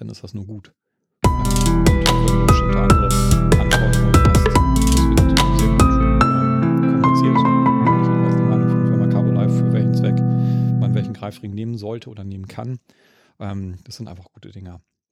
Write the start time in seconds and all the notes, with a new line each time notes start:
1.24 E1 B2 B5, kick, closed hi-hat
1.45 G3, closed hi-hat
1.51 closed hi-hat
1.56 closed hi-hat
1.61 closed hi-hat
1.66 E3, closed hi-hat
1.86 E1 B4, kick, closed hi-hat
2.07 B2 B5, clap, closed hi-hat
2.28 G3, closed hi-hat
2.48 E1 B4 D#6, kick, closed hi-hat
2.69 G3
2.90 E1 B2 E6, kick, closed hi-hat
3.11 G3, open hi-hat
3.31 E1 E3, closed hi-hat
3.52 E1 B4, kick, cross-stick, closed hi-hat
3.73 B2 G6, clap, closed hi-hat
3.93 G3, closed hi-hat
4.14 B1 B4 E6, kick, closed hi-hat
4.25 E1, kick
4.35 E1 G3, kick, closed hi-hat
4.46 cross-stick
4.55 A1 C3 B5, kick, closed hi-hat
4.76 A3, closed hi-hat
4.82 closed hi-hat
4.87 C2, closed hi-hat
4.92 closed hi-hat
4.97 E3, closed hi-hat
5.02 A1
5.18 G1 C4, kick, closed hi-hat
5.38 C3 B5, clap, closed hi-hat
5.59 A3, closed hi-hat
5.80 A1 C4 D#6, kick, closed hi-hat
6.00 A3
6.21 C3 E6
6.42 A3
6.62 E3
6.83 C4
7.04 C3 C6
7.24 A3
7.35 B5
7.45 C4 C6
7.66 A3 B5
7.80 B2
7.84 E3 B5
7.88 G3 B3